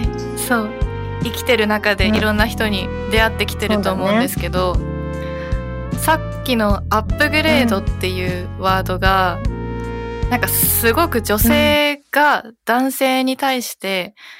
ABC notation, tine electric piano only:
X:1
M:6/8
L:1/8
Q:3/8=51
K:Dlyd
V:1 name="Tine electric piano"
[^A,^B,C^EG]6 | [=G,B,DEf]6 | [=F,=CDEA]6 | [F,A,CE=G^G]6 |
[^A,^B,C^EG]6 |]